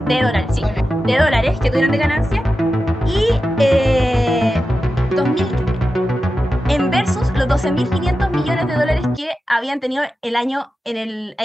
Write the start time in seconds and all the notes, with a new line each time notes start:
0.06 D3
0.21 A2
0.35 E2
0.49 A1
0.63 A1
0.77 A1
0.91 E3
1.05 A2
1.19 E2
1.33 A1
1.47 A1
1.61 A1
1.75 E3
1.89 A2
2.03 E2
2.17 A1
2.31 A1
2.45 A1
2.59 E3
2.73 A2
2.87 E2
3.01 A1
3.15 A1
3.29 A1
3.43 E3
3.57 A2
3.71 E2
3.85 A1
3.99 A1
4.13 A1
4.27 E3
4.41 A2
4.55 E2
4.69 B1
4.83 B1
4.97 B1
5.11 F#3
5.25 B2
5.39 F#2
5.53 B1
5.67 B1
5.81 B1
5.95 F#3
6.09 B2
6.23 F#2
6.37 B1
6.51 B1
6.65 B1
6.79 F#3
6.93 B2
7.07 F#2
7.21 B1
7.35 B1
7.49 B1
7.64 F#3
7.78 B2
7.92 F#2
8.06 B1
8.20 B1
8.34 D3
8.48 B2
8.62 B2
8.76 B2
8.90 B1
9.04 B2